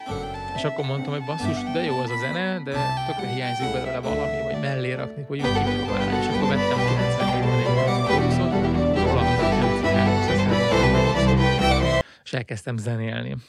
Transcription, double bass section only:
0.10 F#1
1.44 G1
2.75 C2
3.63 C#2
4.07 D2
5.43 G1
5.88 G1
6.32 G1
6.77 B1
7.21 B1
7.65 B1
8.09 E1
8.53 E1
8.96 E1
9.40 G1
9.84 G1
10.28 G1
10.71 C2
11.16 C2
11.60 C2

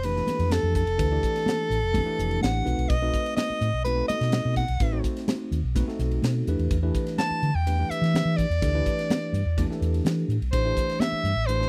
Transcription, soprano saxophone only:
0.04 B4
0.52 A4
0.76 A4
2.42 F#5
2.89 D#5
3.37 D#5
3.84 B4
4.08 D#5
4.57 F#5
7.18 A5
7.55 G5
7.90 E5
8.37 D5
10.52 C5
11.00 E5
11.47 C5

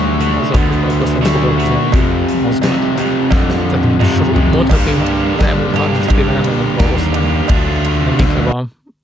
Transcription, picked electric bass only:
Already playing: D2
0.54 D2
1.94 F2
3.31 F2
4.71 G2
5.40 G2
5.74 G2
6.10 G2
6.80 D#2
7.50 D2
8.20 D2

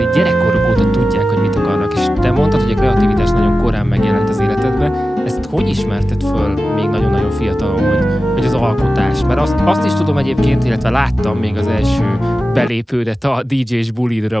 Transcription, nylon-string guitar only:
Already playing: F2 F3 A3 D4
0.15 F3 A3 D4
0.76 G#2 F#3 C4 D4
1.36 F#3 C4 D4
1.55 D#3 F#3 C4 D4
1.96 F#3 C4 D4
2.36 G3 A#3 F4 A4
2.55 A#3 F4 A4
2.96 G#3 D4 F4
3.16 E3
3.36 G#3 D4 F4
3.96 A2 G3 C4 D#4
4.57 A#3 C4 F#4
4.76 D3
5.16 A#3 C4 F#4
5.57 G3 A#3 F4 A4
5.77 A#3 F4 A4
6.37 D3 A#3 F4 A4
6.57 A#3 F4 A4
7.17 D3 C4 F4 G#4
7.77 F3 B3 D#4
7.97 G2
8.38 F3 B3 D#4
8.78 C3 D#3 A#3 D4
8.98 D#3 A#3 D4
9.38 D#3 A#3 D4
9.58 G2 D#3 A#3 D4
9.78 D#3 A#3
10.37 B2 A3 D#4 G#4
11.17 F#2 A3 D#4 G#4
11.58 A3 D#4 G#4
11.97 A#2 F3 A3 D4
12.58 F3 A3 D4

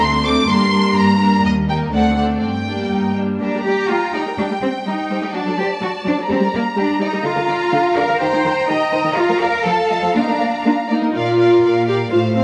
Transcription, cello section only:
0.01 D2
0.49 G2
0.97 G2
1.45 D#2
1.93 D2
2.42 G2
2.92 G2
3.42 D4
3.65 G4
3.89 F4
4.14 D#4
4.38 D4
4.61 C4
4.86 D#4
5.34 D4
5.58 G4
5.82 F#4
6.07 D4
6.30 C4
6.55 A#3
6.79 D4
7.02 D#4
7.27 F4
7.98 A#4
8.21 C5
8.69 D#5
9.17 F4
9.41 A#4
9.65 A4
10.15 D4
10.22 D#4
10.29 D4
11.15 A#2
11.64 A#2
12.12 A2

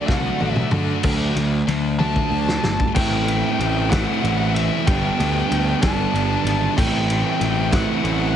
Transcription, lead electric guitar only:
0.06 F#5
0.53 E5
1.99 A5
2.95 G5
3.90 F#5
4.54 E5
4.87 G5
5.82 A5
6.78 G5
7.73 F#5

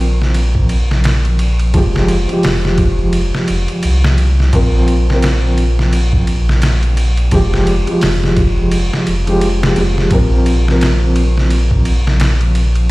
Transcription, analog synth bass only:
Already playing: A#1
1.75 F1
2.45 F1
3.50 F1
3.85 C2
4.53 A#1
7.32 F1
8.03 F1
9.08 F1
9.77 F1
10.11 A#1

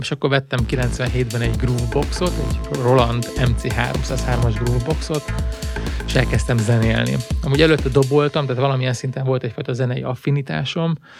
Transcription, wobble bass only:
0.59 A1
0.72 A1
1.44 A1
1.92 A1
2.16 A1
2.51 A1
3.36 A1
4.08 A1
4.43 A1
5.76 A1
6.00 A1

